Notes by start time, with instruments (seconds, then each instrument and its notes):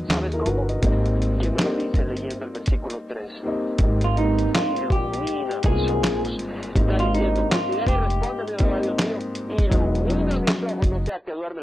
Already playing: upright piano F#3 G#3 B3 D#4
0.09 upright bass D#2, upright piano D#4 G#4, snare, clap, closed hi-hat
0.32 upright piano E4 A#4, closed hi-hat
0.46 upright bass G1, upright piano F#4 B4, closed hi-hat
0.69 upright piano A#4 D#5, closed hi-hat
0.82 upright bass G#1, upright piano G3 A#3 C4 D#4, kick, closed hi-hat
1.06 closed hi-hat
1.22 closed hi-hat
1.43 closed hi-hat
1.55 upright piano G3 A#3 C4, snare, clap, closed hi-hat
1.59 upright piano D#4
1.80 closed hi-hat
1.94 upright bass G1, kick, closed hi-hat
2.17 closed hi-hat
2.30 closed hi-hat
2.55 closed hi-hat
2.66 kick, closed hi-hat
2.90 closed hi-hat
3.43 upright piano G3 A#3 C4 D#4
3.78 upright bass G#1, upright piano G#2 G3 A#3 C4 D#4, kick, closed hi-hat
4.01 clean electric guitar F4, closed hi-hat
4.15 upright piano G#2 G3 A#3 B3 D#4, clean electric guitar D#4, closed hi-hat
4.25 upright piano C4
4.39 closed hi-hat
4.54 clean electric guitar F4, snare, clap, closed hi-hat
4.76 closed hi-hat
4.90 upright bass A#1, clean electric guitar G4, kick, closed hi-hat
5.13 closed hi-hat
5.27 closed hi-hat
5.51 closed hi-hat
5.63 upright bass C2, upright piano G#2 G#3 A#3 B3, clean electric guitar G#4, kick, closed hi-hat
5.67 upright piano F4
5.72 upright piano C4
5.88 closed hi-hat
6.02 upright bass A#1, snare, clap, closed hi-hat
6.25 closed hi-hat
6.39 upright bass G1, closed hi-hat
6.63 closed hi-hat
6.75 upright bass G#1, upright piano G#2 G3 A#3 C4 D#4, kick, closed hi-hat
6.99 clean electric guitar F4, closed hi-hat
7.13 upright piano G#2 G3 A#3 C4 D4, clean electric guitar D#4, closed hi-hat
7.23 upright piano D#4
7.36 closed hi-hat
7.51 clean electric guitar F4, snare, clap, closed hi-hat
7.72 closed hi-hat
7.87 upright bass F1, clean electric guitar G4, kick, closed hi-hat
8.10 closed hi-hat
8.23 closed hi-hat
8.48 closed hi-hat
8.59 upright piano G#2 G3 A#3 C4 D#4, kick, closed hi-hat
8.83 closed hi-hat
8.99 snare, clap, closed hi-hat
9.21 closed hi-hat
9.35 closed hi-hat
9.58 kick, closed hi-hat
9.69 upright bass E1, upright piano F#3 G#3 B3 D#4, kick, closed hi-hat
9.95 closed hi-hat
10.08 upright piano F#3 G#3 B3 C#4, closed hi-hat
10.31 closed hi-hat
10.47 snare, clap, closed hi-hat
10.69 closed hi-hat
10.82 upright bass F#1, kick, closed hi-hat
11.06 closed hi-hat